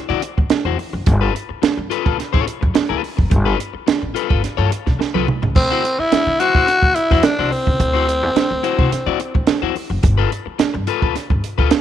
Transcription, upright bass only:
0.10 D3
0.38 D2
0.50 muted upright bass stroke
0.65 E2
0.93 F#1
1.07 G1
1.50 muted upright bass stroke
1.62 muted upright bass stroke
1.77 G2
2.06 D2
2.34 A1
2.62 F2
2.75 muted upright bass stroke
2.90 D2
3.19 F#1
3.31 G1
3.74 muted upright bass stroke
3.88 muted upright bass stroke
4.02 A1
4.30 G1
4.44 muted upright bass stroke
4.58 G2
4.87 B1
5.00 muted upright bass stroke
5.14 C2
5.42 C#2
5.56 D2
5.98 muted upright bass stroke
6.12 muted upright bass stroke
6.26 D3
6.54 A2
6.82 D2
7.11 E2
7.24 muted upright bass stroke
7.39 C2
7.67 C#2
7.80 D2
8.23 E2
8.36 muted upright bass stroke
8.51 D2
8.79 C3
8.92 muted upright bass stroke
9.06 D3
9.35 D2
9.48 muted upright bass stroke
9.62 E2
9.90 F#1
10.04 G1
10.46 muted upright bass stroke
10.59 muted upright bass stroke
10.74 G2
11.02 D2
11.30 G1
11.59 D2
11.71 muted upright bass stroke

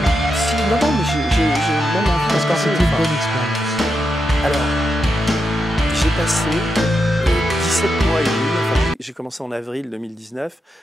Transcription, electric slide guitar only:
0.04 F5
0.31 F5
0.83 A5
1.09 F5
1.56 G5
1.81 A5
2.29 E5
6.78 C5
7.27 A4
7.51 G4
7.76 A4
7.99 G4

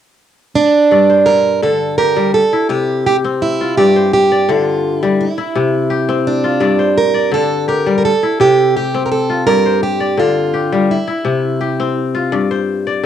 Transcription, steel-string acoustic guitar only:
0.55 D4
1.26 A#4
1.63 A4
1.98 A#4
2.34 A4
2.70 G4
3.06 G4
3.42 E4
3.78 G4
4.14 G4
4.49 F4
5.00 E4
5.21 E4
6.27 D4
6.97 A#4
7.34 A4
7.69 A#4
7.98 A#4
8.05 A4
8.41 G4
8.77 G4
9.06 A#4
9.12 A4
9.47 A#4
9.83 G4
10.19 F4
10.91 E4

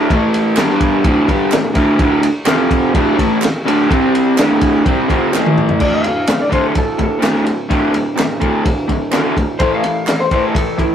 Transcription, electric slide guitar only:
5.81 D5
5.94 F5
6.41 D5
6.53 C5
6.66 A4
6.78 A4
7.03 A4
9.59 C5
9.75 F5
10.20 C5
10.33 C5
10.47 A4
10.57 A4
10.79 E4

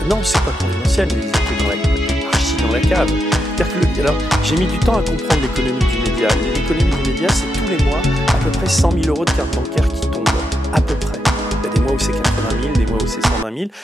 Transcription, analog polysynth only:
0.85 G#3 C#4 E4 C#5
2.09 G#3 C#4 E4 C#5
2.83 G#3 B3 D#4 B4
4.07 G#3 B3 D#4 B4
4.82 G#3 B3 E4 B4
6.06 G#3 B3 E4 B4
6.80 A3 C#4 F#4 C#5
8.04 A3 C#4 F#4 C#5
8.78 G#3 C#4 E4 C#5
10.02 G#3 C#4 E4 C#5
10.77 G#3 B3 D#4 B4
12.01 G#3 B3 D#4 B4
12.75 G#3 B3 E4 B4

